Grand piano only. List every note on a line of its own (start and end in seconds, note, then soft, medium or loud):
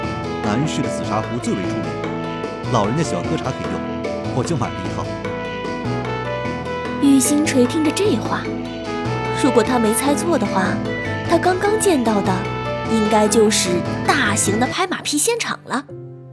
0.03 0.97 E2 medium
1.03 1.59 A1 medium
1.64 2.58 A1 medium
2.63 3.20 B1 medium
3.24 4.18 E2 medium
4.24 4.80 A1 medium
4.84 5.78 A1 medium
5.84 6.41 B1 medium
6.44 7.39 E2 medium
7.44 8.01 A1 medium
8.05 8.99 A1 medium
9.05 9.61 B1 loud
9.64 10.59 E2 medium
10.64 11.02 A1 medium
11.05 11.23 G#1 medium
11.24 12.19 A1 medium
12.24 12.81 B1 loud
12.85 13.79 E2 medium
13.85 14.22 A1 medium
14.25 14.44 G#1 medium
14.45 14.73 A1 medium